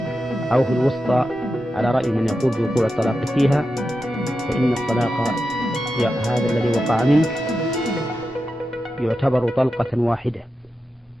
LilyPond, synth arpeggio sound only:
\new Staff \with { instrumentName = "Synth arpeggio sound" } { \time 4/4 \key b \minor \tempo 4 = 121 b''16 b'16 b'16 fis''16 b'16 b'16 b''16 b'16 b'16 fis''16 b'16 fis''16 fis'16 b'16 b'16 b''16 | b'16 fis''16 b'16 b'16 b''16 b'16 b'16 fis''16 b'16 b'16 b''16 b'16 b'16 fis''16 b'16 b'16 | b''16 b'16 b'16 fis''16 b'16 b'16 b''16 b'16 b'16 fis''16 b'16 b'16 b''16 b'16 b'16 fis''16 | b'16 b'16 b''16 b'16 b'16 fis''16 b'16 b'16 b''16 b'16 b'16 fis''16 b'16 b'16 b''16 b'16 |
b'16 fis''16 b'16 b'16 b''16 b'16 b'16 fis''16 b'16 b'16 b'16 e''16 b'16 b'16 b'16 b'16 | }